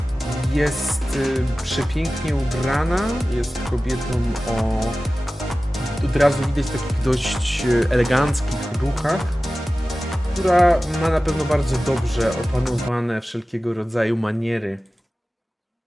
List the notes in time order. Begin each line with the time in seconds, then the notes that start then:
Already playing: C2
0.09 closed hi-hat
0.20 C2 G3 C4 D#4 C5 F5, open hi-hat, shaker
0.32 closed hi-hat, shaker
0.43 C2 G3 C4 D#4 C5 D#5, kick, closed hi-hat, shaker
0.55 closed hi-hat
0.66 C2 G3 C4 D#4 C5 D#5, clap, open hi-hat, shaker
0.78 closed hi-hat, shaker
0.89 kick, clap, closed hi-hat, shaker
1.01 C2 G3 C4 D#4 C5 F5, snare, closed hi-hat
1.13 snare, open hi-hat, shaker
1.24 snare, closed hi-hat, shaker
1.36 F1 G#3 C4 F4 C5 F5, kick, closed hi-hat, shaker
1.47 closed hi-hat
1.59 clap, open hi-hat, shaker
1.70 F1 G#3 C4 F4 C5 G5, closed hi-hat, shaker
1.82 kick, clap, closed hi-hat, shaker
1.94 closed hi-hat
2.05 F1 G#3 C4 F4 C5 G5, open hi-hat, shaker
2.17 closed hi-hat, shaker
2.28 F1 G#3 C4 F4 C5 F5, kick, closed hi-hat, shaker
2.40 closed hi-hat
2.51 F1 G#3 C4 F4 C5 D#5, open hi-hat, shaker
2.63 F1 G#3 C4 F4 C5 G5, closed hi-hat, shaker
2.74 kick, clap, closed hi-hat, shaker
2.86 F1 G#3 C4 F4 C5 D#5, closed hi-hat
2.97 open hi-hat, shaker
3.09 closed hi-hat, shaker
3.20 F1 G#3 C4 F4 C5 F5, kick, closed hi-hat, shaker
3.32 closed hi-hat
3.44 open hi-hat, shaker
3.55 F1 G#3 C4 F4 C5 G5, closed hi-hat, shaker
3.66 kick, clap, closed hi-hat, shaker
3.78 closed hi-hat
3.90 F1 G#3 C4 F4 C5 G5, open hi-hat, shaker
4.01 closed hi-hat, shaker
4.13 F1 G#3 C4 F4 C5 F5, kick, closed hi-hat, shaker
4.24 closed hi-hat
4.36 F1 G#3 C4 F4 C5 D#5, clap, open hi-hat, shaker
4.47 F1 G#3 C4 F4 C5 G5, closed hi-hat, shaker
4.59 kick, clap, closed hi-hat, shaker
4.70 F1 G#3 C4 F4 C5 D#5, closed hi-hat
4.82 open hi-hat, shaker
4.94 closed hi-hat, shaker
5.05 G#1 G#3 C4 D#4 A#4 D#5, kick, closed hi-hat, shaker
5.17 closed hi-hat
5.28 clap, open hi-hat, shaker
5.40 G#1 G#3 C4 D#4 A#4 F5, closed hi-hat, shaker
5.51 kick, clap, closed hi-hat, shaker
5.63 closed hi-hat
5.74 G#1 G#3 C4 D#4 A#4 F5, open hi-hat, shaker
5.86 closed hi-hat, shaker
5.97 G#1 G#3 C4 D#4 A#4 D#5, kick, closed hi-hat, shaker
6.09 closed hi-hat
6.20 G#1 G#3 C4 D#4 A#4 C5, open hi-hat, shaker
6.32 G#1 G#3 C4 D#4 A#4 F5, closed hi-hat, shaker
6.43 kick, clap, closed hi-hat, shaker
6.55 G#1 G#3 C4 D#4 A#4 C5, closed hi-hat
6.67 open hi-hat, shaker
6.78 closed hi-hat, shaker
6.90 G#1 G#3 C4 D#4 A#4 D#5, kick, closed hi-hat, shaker
7.01 closed hi-hat
7.13 open hi-hat, shaker
7.24 G#1 G#3 C4 D#4 A#4 F5, closed hi-hat, shaker
7.36 kick, clap, closed hi-hat, shaker
7.47 closed hi-hat
7.59 G#1 G#3 C4 D#4 A#4 F5, open hi-hat, shaker
7.70 closed hi-hat, shaker
7.82 G#1 G#3 C4 D#4 A#4 D#5, kick, closed hi-hat, shaker
7.94 closed hi-hat
8.05 G#1 G#3 C4 D#4 A#4 C5, clap, open hi-hat, shaker
8.17 closed hi-hat, shaker
8.28 kick, clap, closed hi-hat, shaker
8.40 G#2 G#3 C4 D#4 A#4 F5, closed hi-hat
8.51 open hi-hat, shaker
8.63 closed hi-hat, shaker
8.74 D#2 G3 A#3 D#4 A#4 D#5, kick, closed hi-hat, shaker
8.86 closed hi-hat
8.97 clap, open hi-hat, shaker
9.09 D#2 G3 A#3 D#4 A#4 F5, closed hi-hat, shaker
9.20 kick, clap, closed hi-hat, shaker
9.32 closed hi-hat
9.44 D#2 G3 A#3 D#4 A#4 F5, open hi-hat, shaker
9.55 closed hi-hat, shaker
9.67 D#2 G3 A#3 D#4 A#4 D#5, kick, closed hi-hat, shaker
9.78 closed hi-hat
9.90 D#2 G3 A#3 D#4 A#4 C#5, open hi-hat, shaker
10.01 D#2 G3 A#3 D#4 A#4 F5, closed hi-hat, shaker
10.13 kick, clap, closed hi-hat, shaker
10.24 D#2 G3 A#3 D#4 A#4 C#5, closed hi-hat
10.36 open hi-hat, shaker
10.48 closed hi-hat, shaker
10.59 D#2 G3 A#3 D#4 A#4 D#5, kick, closed hi-hat, shaker
10.71 closed hi-hat
10.82 open hi-hat, shaker
10.94 D#2 G3 A#3 D#4 A#4 F5, closed hi-hat, shaker
11.05 kick, clap, closed hi-hat, shaker
11.17 closed hi-hat
11.28 D#2 G3 A#3 D#4 A#4 F5, open hi-hat, shaker
11.40 closed hi-hat, shaker
11.51 D#2 G3 A#3 D#4 A#4 D#5, kick, closed hi-hat, shaker
11.63 closed hi-hat
11.74 D#2 G3 A#3 D#4 A#4 C#5, clap, open hi-hat, shaker
11.86 D#2 G3 A#3 D#4 A#4 F5, closed hi-hat, shaker
11.97 kick, clap, closed hi-hat, shaker
12.09 D#2 G3 A#3 D#4 A#4 C#5, closed hi-hat
12.21 open hi-hat, shaker
12.32 closed hi-hat, shaker
12.44 C2 G3 C4 D#4 C5 D#5, kick, closed hi-hat, shaker
12.55 closed hi-hat
12.66 clap, open hi-hat, shaker
12.78 C2 G3 C4 D#4 C5 F5, closed hi-hat, shaker